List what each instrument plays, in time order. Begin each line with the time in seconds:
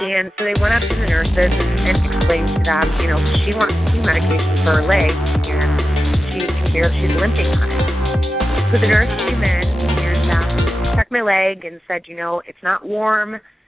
0.38 synth stab D4 F#4 A4
0.55 detuned saw bass G1, analog synth pad G3 D4 G4 A#4, kick, closed hi-hat, crash, tambourine, sub drop
0.64 closed hi-hat, tambourine
0.73 closed hi-hat
0.82 synth stab D4 G4 A#4, tambourine
0.90 detuned saw bass G#1, snare, closed hi-hat, tambourine
1.02 ambient pad G4
1.08 kick, closed hi-hat, open hi-hat, tambourine
1.16 closed hi-hat
1.21 ambient pad G5, kick, closed hi-hat, tambourine
1.30 ambient pad A#4, closed hi-hat
1.42 detuned saw bass A#1, closed hi-hat
1.51 synth stab D4 G4 A#4, snare
1.60 snare, closed hi-hat, tambourine
1.77 closed hi-hat, open hi-hat
1.86 snare, tambourine
1.95 detuned saw bass G1, kick, closed hi-hat, tambourine
2.04 tambourine
2.12 detuned saw bass G1, closed hi-hat
2.21 synth stab D4 G4 A#4, kick, tambourine
2.30 snare, closed hi-hat, tambourine
2.47 closed hi-hat, open hi-hat, tambourine
2.56 kick, closed hi-hat
2.65 closed hi-hat, tambourine
2.73 closed hi-hat
2.82 detuned saw bass F1, synth stab D4 G4 A#4, snare, closed hi-hat
2.90 snare, closed hi-hat
2.94 snare, closed hi-hat
2.99 detuned saw bass D2, snare, closed hi-hat, tambourine
3.08 snare
3.17 closed hi-hat, open hi-hat
3.25 snare, closed hi-hat, tambourine
3.33 detuned saw bass D2, analog synth pad D4 A4 E5 F#5, kick, closed hi-hat, tambourine
3.43 ambient pad F#4, closed hi-hat, tambourine
3.52 closed hi-hat
3.57 synth stab D4 F#4 A4, ambient pad A4, tambourine
3.69 detuned saw bass E2, snare, closed hi-hat, tambourine
3.87 kick, snare, closed hi-hat, open hi-hat, tambourine
3.95 closed hi-hat
4.04 kick, closed hi-hat, tambourine
4.13 snare, closed hi-hat
4.22 detuned saw bass F#2, closed hi-hat
4.30 synth stab D4 F#4 A4, closed hi-hat
4.39 snare, closed hi-hat, tambourine
4.51 ambient pad F#5
4.57 closed hi-hat, open hi-hat
4.65 snare, closed hi-hat, tambourine
4.74 detuned saw bass D2, kick, closed hi-hat, tambourine
4.83 tambourine
4.91 detuned saw bass D2, closed hi-hat, tambourine
5.00 synth stab D4 F#4 A4, kick, tambourine
5.09 snare, closed hi-hat, tambourine
5.26 detuned saw bass D2, closed hi-hat, open hi-hat, tambourine
5.35 kick
5.44 closed hi-hat, tambourine
5.53 closed hi-hat
5.61 detuned saw bass D2, closed hi-hat
5.79 snare, closed hi-hat, tambourine
5.87 snare
5.96 detuned saw bass D2, synth stab D4 F#4 A4, closed hi-hat, open hi-hat
6.05 snare, closed hi-hat, tambourine
6.14 detuned saw bass C2, analog synth pad G4 C5, kick, closed hi-hat, tambourine
6.22 closed hi-hat, tambourine
6.31 closed hi-hat
6.39 synth stab D4 G4 C5, ambient pad G4, tambourine
6.48 detuned saw bass D2, snare, closed hi-hat, tambourine
6.66 kick, closed hi-hat, open hi-hat, tambourine
6.75 closed hi-hat
6.83 kick, closed hi-hat, tambourine
6.88 ambient pad C5
6.92 closed hi-hat
7.00 detuned saw bass D2, closed hi-hat
7.09 synth stab D4 G4 C5, snare
7.17 snare, closed hi-hat, tambourine
7.36 ambient pad G5, closed hi-hat, open hi-hat
7.44 snare, closed hi-hat, tambourine
7.52 detuned saw bass C2, kick, closed hi-hat, tambourine
7.62 tambourine
7.70 detuned saw bass C2, closed hi-hat
7.79 synth stab D4 G4 C5, kick, tambourine
7.88 snare, closed hi-hat, tambourine
8.05 closed hi-hat, open hi-hat, tambourine
8.14 kick, closed hi-hat
8.22 closed hi-hat, tambourine
8.32 closed hi-hat
8.40 detuned saw bass A#1, synth stab D4 G4 C5, snare, closed hi-hat
8.49 snare, closed hi-hat
8.53 snare, closed hi-hat
8.58 detuned saw bass G2, snare, closed hi-hat, tambourine
8.66 snare
8.75 closed hi-hat, open hi-hat
8.83 snare, closed hi-hat, tambourine
8.92 detuned saw bass A#1, analog synth pad A#3 F4 D5, kick, closed hi-hat, tambourine
9.01 closed hi-hat, tambourine
9.10 ambient pad F4, closed hi-hat
9.19 synth stab D4 F4 A#4, tambourine
9.27 detuned saw bass C2, snare, closed hi-hat
9.37 ambient pad A#4
9.45 kick, closed hi-hat, open hi-hat, tambourine
9.54 closed hi-hat
9.62 kick, closed hi-hat, tambourine
9.71 closed hi-hat
9.80 detuned saw bass D2, closed hi-hat
9.87 synth stab D4 F4 A#4, ambient pad F5, snare
9.97 snare, closed hi-hat, tambourine
10.14 closed hi-hat, open hi-hat
10.23 snare, closed hi-hat, tambourine
10.31 detuned saw bass A#1, kick, closed hi-hat, tambourine
10.41 snare, tambourine
10.50 detuned saw bass A#1, closed hi-hat, tambourine
10.58 synth stab D4 F4 A#4, kick, tambourine
10.67 snare, closed hi-hat, tambourine
10.84 detuned saw bass A#1, closed hi-hat, open hi-hat, tambourine
10.93 kick, closed hi-hat